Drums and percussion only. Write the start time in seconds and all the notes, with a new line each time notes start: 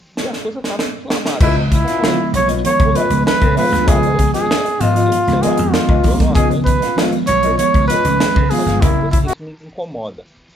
0.17 snare
0.33 snare
0.64 snare
0.79 snare
1.10 snare
1.26 snare
1.41 kick, crash
1.72 kick, closed hi-hat
1.88 snare, closed hi-hat
2.04 snare
2.34 closed hi-hat
2.49 closed hi-hat
2.65 closed hi-hat
2.80 kick, closed hi-hat
2.96 closed hi-hat
3.10 closed hi-hat
3.27 snare
3.42 kick, closed hi-hat
3.57 open hi-hat
3.74 snare, closed hi-hat
3.88 kick, closed hi-hat
4.03 closed hi-hat
4.19 kick, closed hi-hat
4.34 snare, closed hi-hat
4.51 snare
4.66 closed hi-hat
4.81 closed hi-hat
4.96 closed hi-hat
5.12 closed hi-hat
5.28 snare, closed hi-hat
5.43 closed hi-hat
5.57 closed hi-hat
5.74 snare
5.89 kick
6.04 kick, open hi-hat
6.20 kick, snare, closed hi-hat
6.35 kick, closed hi-hat
6.51 closed hi-hat
6.66 kick, closed hi-hat
6.82 snare, closed hi-hat
6.98 snare
7.12 closed hi-hat
7.27 closed hi-hat
7.43 closed hi-hat
7.59 closed hi-hat
7.74 kick, closed hi-hat
7.90 closed hi-hat
8.05 closed hi-hat
8.20 snare
8.36 kick
8.51 open hi-hat
8.68 snare, closed hi-hat
8.82 kick, closed hi-hat
9.13 kick, closed hi-hat
9.28 snare, closed hi-hat